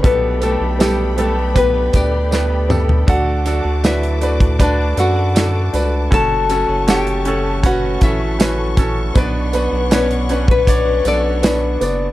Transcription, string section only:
0.04 A4 G5 B5
3.07 A5 D6
6.12 C#6
9.16 B4 F#5

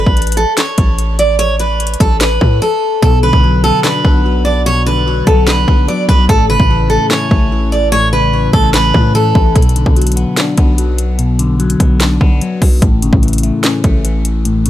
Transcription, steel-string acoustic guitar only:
Already playing: B4
0.37 A4
0.58 C#5
1.19 D5
1.39 C#5
1.60 B4
2.00 A4
2.20 B4
2.62 A4
3.02 A4
3.23 B4
3.64 A4
3.84 B4
4.45 D5
4.66 C#5
4.86 B4
5.27 A4
5.47 B4
5.88 D5
6.09 B4
6.29 A4
6.50 B4
6.90 A4
7.11 C#5
7.72 D5
7.92 C#5
8.13 B4
8.53 A4
8.74 B4
9.15 A4

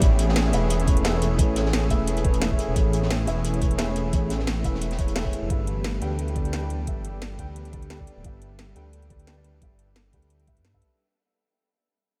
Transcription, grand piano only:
0.00 A3 E4 G#4 B4 C#5
0.53 A3 E4 G#4 B4 E5
0.86 A3 E4 G#4 B4 C#5
1.04 A3 E4 G#4 B4 E5
1.13 A3 E4 G#4 B4 C#5
1.37 A3 E4 G#4 B4 C#5
1.90 A3 E4 G#4 B4 E5
2.24 A3 E4 G#4 B4 C#5
2.41 A3 E4 G#4 B4 E5
2.50 A3 E4 G#4 B4 C#5
2.75 A3 E4 G#4 B4 C#5
3.26 A3 E4 G#4 B4 E5
3.61 A3 E4 G#4 B4 C#5
3.78 A3 E4 G#4 B4 E5
3.87 A3 E4 G#4 B4 C#5
4.12 A3 E4 G#4 B4 C#5
4.64 A3 E4 G#4 B4 E5
4.98 A3 E4 G#4 B4 C#5
5.15 A3 E4 G#4 B4 E5
5.24 A3 E4 G#4 B4 C#5
5.49 G3 D4 A4 B4 E5
6.01 G3 D4 A4 B4 G5
6.35 G3 D4 A4 B4 D5
6.52 G3 D4 A4 B4 G5
6.61 G3 D4 A4 B4 D5
6.86 G3 D4 A4 B4 E5
7.38 G3 D4 A4 B4 G5
7.73 G3 D4 A4 B4 D5
7.90 G3 D4 A4 B4 G5
7.99 G3 D4 A4 B4 D5
8.23 G3 D4 A4 B4 E5
8.75 G3 D4 A4 B4 G5
9.10 G3 D4 A4 B4 D5
9.27 G3 D4 A4 B4 G5
9.36 G3 D4 A4 B4 D5
9.61 G3 D4 A4 B4 E5
10.12 G3 D4 A4 B4 G5
10.47 G3 D4 A4 B4 E5
10.73 G3 D4 A4 B4 E5

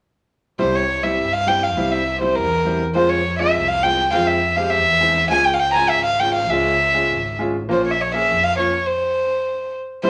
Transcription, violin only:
0.59 C5
0.75 C#5
1.03 E5
1.33 F5
1.48 G5
1.63 F5
1.92 E5
2.21 C5
2.35 A#4
2.95 C5
3.09 C#5
3.39 E5
3.68 F5
3.83 G5
4.11 F5 G5
4.27 E5
4.56 F5
4.70 E5
5.31 G#5
5.46 G5
5.54 F5
5.59 G5
5.72 G#5 A#5
5.89 E5
6.05 F5
6.20 G5
6.35 F5
6.50 E5
7.72 C5
7.86 C#5
7.91 E5
8.01 C#5
8.15 E5
8.44 F5
8.58 C#5
8.87 C5
10.03 C5

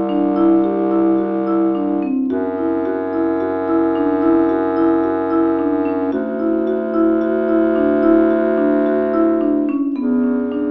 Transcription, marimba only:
0.09 D4
0.36 E4
0.64 G4
0.91 E4
1.18 F#4
1.47 E4
1.75 D4
2.02 C4
2.30 F#4
2.58 E4
2.85 F#4
3.13 E4
3.40 F#4
3.68 E4
3.95 D4
4.22 E4
4.49 F#4
4.76 E4
5.04 F#4
5.30 E4
5.59 D4
5.85 C#4
6.12 F#4
6.39 E4
6.67 F#4
6.94 E4
7.21 F#4
7.49 E4
7.76 D4
8.03 E4
8.30 F#4
8.58 D4
8.86 F#4
9.14 E4
9.41 D4
9.69 C#4
9.96 B3
10.24 C#4
10.51 D4

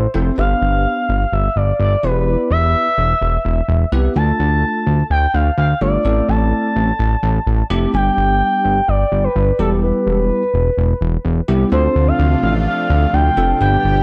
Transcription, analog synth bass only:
0.14 F1
0.38 G1
0.62 G1
1.09 G1
1.32 G1
1.56 G1
1.80 G1
2.03 E1
2.51 E1
2.98 E1
3.21 E1
3.45 E1
3.68 E1
3.92 C2
4.16 D2
4.40 D2
4.87 D2
5.10 D2
5.34 D2
5.58 D2
5.81 G1
6.05 A1
6.29 A1
6.76 A1
6.99 A1
7.23 A1
7.47 A1
7.70 F1
7.94 G1
8.17 G1
8.65 G1
8.88 G1
9.12 G1
9.36 G1
9.59 E1
10.06 E1
10.54 E1
10.78 E1
11.01 E1
11.25 E1
11.48 C2
11.72 D2
11.96 D2
12.19 D2
12.43 A1
12.90 D2
13.13 D2
13.37 F1
13.61 G1
13.84 G1

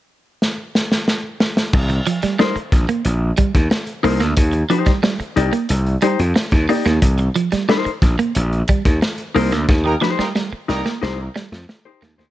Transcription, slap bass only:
1.74 C2
2.23 muted slap bass stroke
2.56 muted slap bass stroke
2.72 A#1
3.05 A#1
3.55 D#2
4.04 C2
4.20 D2
4.37 D#2
4.87 muted slap bass stroke
5.20 muted slap bass stroke
5.37 C2
5.70 C2
6.19 F2
6.52 D#2
6.86 D#2
7.02 C2
7.53 muted slap bass stroke
7.86 muted slap bass stroke
8.02 A#1
8.36 A#1
8.85 D#2
9.36 C2
9.52 D2
9.69 D#2
10.19 muted slap bass stroke
10.53 muted slap bass stroke
10.69 C2
11.03 C2
11.52 F2
12.02 D#2
12.19 D2

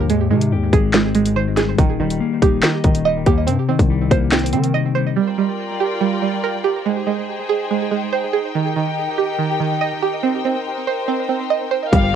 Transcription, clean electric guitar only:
0.10 G#2
0.31 D#3
0.52 G4
0.73 G#3
0.94 C4
1.15 G#2
1.36 D#3
1.57 G3
1.78 D#3
2.00 G3
2.20 A#3
2.42 D#4
2.63 D#5
2.84 D#3
3.05 G3
3.27 A#3
3.48 C3
3.69 D#3
3.90 G3
4.10 A#3
4.32 C4
4.53 C3
4.75 D#3
4.95 G3
11.92 G2

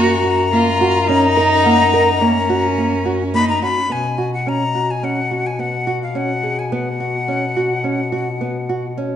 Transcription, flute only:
Already playing: A#5
3.34 B5
3.49 A#5
3.63 B5
3.92 G#5
4.34 F#5
4.49 A#5
4.91 G#5
5.04 F#5
5.46 G#5
5.60 F#5
6.03 F5
6.16 F#5
6.59 G#5
6.73 F#5

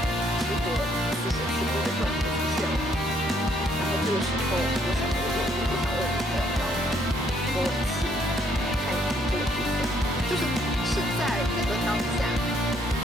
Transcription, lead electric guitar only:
0.04 F4 F5
0.79 D4 D5
1.49 A#3 A#4
1.68 C4 C5
1.85 D4 D5
2.05 D#4 D#5
2.64 D5
2.95 G4 G5
3.67 D#4 D#5
4.41 B3 B4
4.58 C4 C5
4.76 D4 D5
4.95 F4 F5
5.85 F4 F5
6.57 D4 D5
7.29 B3 B4
7.47 C4 C5
7.64 D4 D5
7.82 E4 E5
8.49 D5
8.72 D4 D5
9.48 D4 D5
10.21 A#3 A#4
10.39 C4 C5
10.58 D4 D5
10.75 F4 F5
11.64 F4 F5
12.36 D4 D5

